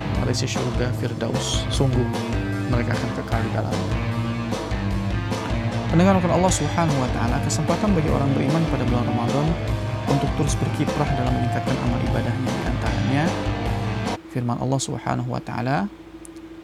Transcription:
Already playing: overdriven electric guitar G2 D3 G3
0.14 picked electric bass C2, overdriven electric guitar C3, kick, open hi-hat
0.33 picked electric bass C2, overdriven electric guitar C3
0.54 picked electric bass C2, overdriven electric guitar C3, snare, open hi-hat
0.73 picked electric bass D#2, overdriven electric guitar D#3, kick
0.94 open hi-hat
1.33 picked electric bass C2, overdriven electric guitar C3, snare, open hi-hat
1.53 picked electric bass C2, overdriven electric guitar C3, kick
1.73 kick, open hi-hat
1.92 picked electric bass A#2, overdriven electric guitar A#3, kick
2.13 snare, open hi-hat
2.32 picked electric bass G2, overdriven electric guitar G3, kick
2.52 open hi-hat
2.72 picked electric bass D#2, overdriven electric guitar D#3, kick
2.92 picked electric bass C2, overdriven electric guitar C3, snare, open hi-hat
3.11 picked electric bass C2, overdriven electric guitar C3
3.31 picked electric bass G1, overdriven electric guitar G2, kick, open hi-hat
3.51 picked electric bass G1, overdriven electric guitar G2
3.71 picked electric bass G1, overdriven electric guitar G2, snare, open hi-hat
3.91 picked electric bass A#1, overdriven electric guitar A#2, kick
4.11 open hi-hat
4.51 picked electric bass G1, overdriven electric guitar G2, snare, open hi-hat
4.71 picked electric bass G1, overdriven electric guitar G2, kick
4.91 kick, open hi-hat
5.10 picked electric bass F2, overdriven electric guitar F3, kick
5.31 snare, open hi-hat
5.49 picked electric bass A#1, overdriven electric guitar A#2, kick
5.71 snare
5.89 picked electric bass G1, overdriven electric guitar G2, kick
6.09 picked electric bass A#1, overdriven electric guitar A#2, mid tom
6.29 picked electric bass C2, overdriven electric guitar C3, floor tom
6.42 lead electric guitar C5
6.48 picked electric bass G1, overdriven electric guitar G2 D3 G3, lead electric guitar D4 D5, kick, crash
6.68 picked electric bass G1, overdriven electric guitar G2 D3 G3
6.87 picked electric bass G1, overdriven electric guitar G2 D3 G3, lead electric guitar C4 C5, snare, open hi-hat
7.07 picked electric bass G1, overdriven electric guitar G2 D3 G3, lead electric guitar A#3 A#4, kick
7.27 picked electric bass F1, overdriven electric guitar G2 D3 G3, lead electric guitar A#3 A#4, kick, open hi-hat
7.47 picked electric bass A#1, overdriven electric guitar G2 D3 G3, lead electric guitar A3 A4
7.67 picked electric bass G1, overdriven electric guitar G2 D3 G3, lead electric guitar A#3 A#4, snare, open hi-hat
7.87 picked electric bass C2, overdriven electric guitar G2 D3 G3, lead electric guitar A3 A4, kick
8.07 picked electric bass D2, overdriven electric guitar D3 A3 D4, kick, open hi-hat
8.27 picked electric bass D2, overdriven electric guitar D3 A3 D4, lead electric guitar C4 C5
8.48 picked electric bass A2, overdriven electric guitar D3 A3 D4, snare, open hi-hat
8.66 picked electric bass D2, overdriven electric guitar D3 A3 D4, lead electric guitar D4 D5, kick
8.87 picked electric bass D2, overdriven electric guitar D3 A3 D4, lead electric guitar D4 D5, kick, open hi-hat
9.07 overdriven electric guitar D3 A3 D4, lead electric guitar F#4 F#5
9.26 picked electric bass D2, overdriven electric guitar D3 A3 D4, snare, open hi-hat
9.47 picked electric bass D2, overdriven electric guitar D3 A3 D4, kick
9.66 picked electric bass C2, overdriven electric guitar C3 G3 C4, lead electric guitar D#4 D#5, kick, open hi-hat
9.87 picked electric bass C2, overdriven electric guitar C3 G3 C4
10.06 picked electric bass C2, overdriven electric guitar C3 G3 C4, lead electric guitar F4 F5, snare, open hi-hat
10.26 picked electric bass C2, overdriven electric guitar C3 G3 C4, lead electric guitar G4 G5, kick
10.47 picked electric bass A#1, overdriven electric guitar C3 G3 C4, kick, open hi-hat
10.66 picked electric bass D#2, overdriven electric guitar C3 G3 C4, lead electric guitar G4 G5
10.87 picked electric bass C2, overdriven electric guitar C3 G3 C4, snare, open hi-hat
11.06 picked electric bass F1, overdriven electric guitar F2 C3 F3, lead electric guitar F4 F5, kick
11.27 picked electric bass F1, overdriven electric guitar F2 C3 F3, kick, open hi-hat
11.46 picked electric bass F1, overdriven electric guitar F2 C3 F3
11.66 picked electric bass C2, overdriven electric guitar F2 C3 F3, lead electric guitar D4 D5, snare, open hi-hat
11.86 picked electric bass F1, overdriven electric guitar F2 C3 F3, lead electric guitar C4 C5, kick
12.06 picked electric bass F1, overdriven electric guitar F2 C3 F3, kick, open hi-hat
12.26 overdriven electric guitar F2 C3 F3
12.46 picked electric bass F1, overdriven electric guitar F2 C3 F3, snare, open hi-hat
12.66 picked electric bass A1, overdriven electric guitar F2 C3 F3, kick
12.86 picked electric bass G1, overdriven electric guitar G2 D3 G3, lead electric guitar D4 D5, kick, crash
13.06 picked electric bass G1, overdriven electric guitar G2 D3 G3
13.25 picked electric bass G1, overdriven electric guitar G2 D3 G3, lead electric guitar C4 C5, snare, open hi-hat
13.45 picked electric bass G1, overdriven electric guitar G2 D3 G3, lead electric guitar A#3 A#4, kick
13.65 picked electric bass F1, overdriven electric guitar G2 D3 G3, kick, open hi-hat
13.85 picked electric bass A#1, overdriven electric guitar G2 D3 G3, lead electric guitar A3 A4
14.05 picked electric bass G1, overdriven electric guitar G2 D3 G3, lead electric guitar A#3 A#4, snare, open hi-hat

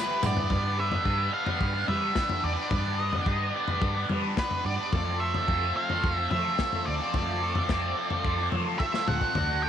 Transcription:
Already playing: overdriven electric guitar G3 B3 E4 G4, lead electric guitar B4, tonewheel organ B4 E5 G5 A5
0.22 fingered electric bass G2, overdriven electric guitar B3, lead electric guitar D5, mid tom, tambourine
0.37 floor tom
0.49 fingered electric bass G2, overdriven electric guitar G3 B3 D4 B4, tonewheel organ B4 D5 G5 B5, kick, floor tom
0.76 overdriven electric guitar G3 B3 D4 B4, lead electric guitar E5
0.90 overdriven electric guitar B3 D4 B4, floor tom
1.03 fingered electric bass G2, overdriven electric guitar G3 B3 D4 B4, kick
1.31 overdriven electric guitar G3 B3 D4 B4, lead electric guitar F5
1.45 overdriven electric guitar B3 D4 B4, floor tom
1.61 fingered electric bass G2, kick
1.74 overdriven electric guitar B3 D4 B4
1.87 overdriven electric guitar G3 B3 D4 B4, fingered electric bass G3, lead electric guitar E5, floor tom
2.01 overdriven electric guitar B3 D4 B4
2.15 overdriven electric guitar G3 B3 D4 B4, kick, snare
2.29 floor tom
2.44 fingered electric bass E2, lead electric guitar D5
2.57 overdriven electric guitar B3 D4 B4
2.71 fingered electric bass G2, overdriven electric guitar G3 B3 D4 B4, tonewheel organ A5, kick, floor tom
2.99 overdriven electric guitar G3 B3 D4 B4, lead electric guitar D#5
3.13 overdriven electric guitar B3 D4 B4, floor tom
3.17 lead electric guitar D5
3.26 fingered electric bass G2, overdriven electric guitar G3 B3 D4 B4, kick
3.34 lead electric guitar D#5
3.49 lead electric guitar D5
3.54 overdriven electric guitar G3 B3 D4 B4
3.68 overdriven electric guitar B3 D4 B4, floor tom
3.82 fingered electric bass G2, kick
3.95 overdriven electric guitar B3 D4 B4
4.09 overdriven electric guitar G3 B3 D4 B4, fingered electric bass G3, floor tom
4.22 overdriven electric guitar B3 D4 B4
4.36 overdriven electric guitar G3 B3 D4 B4, lead electric guitar B4, kick, snare
4.51 floor tom
4.65 fingered electric bass G2, lead electric guitar D5
4.78 overdriven electric guitar B3 D4 B4
4.92 fingered electric bass F2, overdriven electric guitar F3 A3 C4 F4 A4, tonewheel organ F4 A4 C5, kick, floor tom
5.20 overdriven electric guitar A3 C4 F4 A4, lead electric guitar E5
5.34 overdriven electric guitar C4 F4 A4, floor tom
5.47 fingered electric bass F2, overdriven electric guitar F3 A3 C4 F4 A4, kick
5.75 overdriven electric guitar A3 C4 F4 A4, lead electric guitar F5
5.90 overdriven electric guitar C4 F4 A4, floor tom
6.04 fingered electric bass F2, kick
6.14 overdriven electric guitar A4, lead electric guitar E5
6.18 overdriven electric guitar C4 F4
6.31 fingered electric bass F3, overdriven electric guitar A3 C4 F4 A4, lead electric guitar E5, floor tom
6.45 overdriven electric guitar C4 F4 A4
6.58 overdriven electric guitar F3 A3 C4 F4 A4, kick, snare
6.73 floor tom
6.86 fingered electric bass D2, lead electric guitar D5
7.00 overdriven electric guitar C4 F4 A4
7.13 fingered electric bass F2, overdriven electric guitar F3 A3 C4 F4 A4, kick, floor tom
7.41 overdriven electric guitar A3 C4 F4 A4
7.55 overdriven electric guitar C4 F4 A4, floor tom
7.69 fingered electric bass F2, overdriven electric guitar F3 A3 C4 F4 A4, kick, snare
7.97 overdriven electric guitar A3 C4 F4 A4
8.10 overdriven electric guitar C4 F4 A4, floor tom
8.24 fingered electric bass F2, kick
8.38 overdriven electric guitar C4 F4 A4
8.52 fingered electric bass F3, overdriven electric guitar A3 C4 F4 A4, floor tom
8.66 overdriven electric guitar C4 F4 A4
8.79 overdriven electric guitar F3 A3 C4 F4 A4, lead electric guitar E5, kick
8.94 snare
9.08 fingered electric bass D2, lead electric guitar F#5, mid tom
9.21 overdriven electric guitar C4 F4 A4, kick
9.35 fingered electric bass D2, overdriven electric guitar D3 D4 F#4 A4, tonewheel organ D5, kick, floor tom
9.63 overdriven electric guitar D3 D4 F#4 A4, lead electric guitar G5

